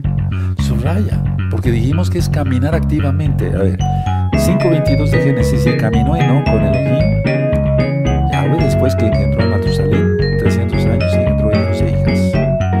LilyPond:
<<
  \new Staff \with { instrumentName = "Vibraphone" } { \time 4/4 \key cis \dorian \tempo 4 = 112 r1 | r2. fis''8 gis''8 | e''8 dis''8 cis''8 b'4 ais'8 fis''8 gis''8 | e''8 dis''8 cis''8 dis''4 cis''8 fis''8 gis''8 |
e''4 cis''8 ais'8 ais'8 gis'8 ais'8. r16 | cis''8 dis''4 cis''4 cis''8 e''8 fis''8 | }
  \new Staff \with { instrumentName = "Clean electric guitar" } { \time 4/4 \key cis \dorian r1 | r1 | <e b dis' gis'>8 r16 <e b dis' gis'>16 r8 <e b dis' ais'>16 <e b dis' ais'>16 r8 <e b dis' gis'>8 r8 <e b dis' gis'>16 <e b dis' gis'>16 | <e b dis' gis'>8 r16 <e b dis' gis'>16 r8 <e b dis' gis'>16 <e b dis' gis'>16 r8 <e b dis' gis'>8 <e b dis' gis'>8 r16 <e b dis' ais'>16 |
<fis ais e' gis'>8 r16 <fis ais e' gis'>16 r8 <fis ais e' ais'>16 <fis ais e' ais'>16 r8 <fis ais e' gis'>8 r8 <fis ais e' gis'>16 <fis ais e' gis'>16 | <fis ais e' gis'>8 r16 <fis ais e' gis'>16 r8 <fis ais e' gis'>16 <fis ais e' gis'>16 r8 <fis ais e' gis'>8 <fis ais e' gis'>8 r16 <fis ais e' ais'>16 | }
  \new Staff \with { instrumentName = "Slap bass" } { \clef bass \time 4/4 \key cis \dorian fis,,16 fis,,16 fis,8 cis,8 fis,8 fis,,16 fis,,16 fis,8 fis,,8 fis,8 | fis,,16 fis,,16 fis,8 cis,8 fis,8 fis,,16 fis,,16 fis,8 fis,,8 fis,8 | cis,16 cis,16 cis8 gis,,8 cis8 cis,16 cis,16 cis8 cis,8 cis8 | cis,16 cis,16 cis8 gis,,8 cis8 cis,16 cis,16 cis8 cis,8 cis8 |
fis,,16 fis,,16 fis,8 cis,8 fis,8 fis,,16 fis,,16 fis,8 fis,,8 fis,8 | fis,,16 fis,,16 fis,8 cis,8 fis,8 fis,,16 fis,,16 fis,8 fis,,8 fis,8 | }
>>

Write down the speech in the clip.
Subraya, porque dijimos que es caminar activamente. A ver. 5.22 de Génesis, y caminó Enoch con Elohim, Yahweh, después que engendró a Matusalén, 300 años, y engendró hijos e hijas.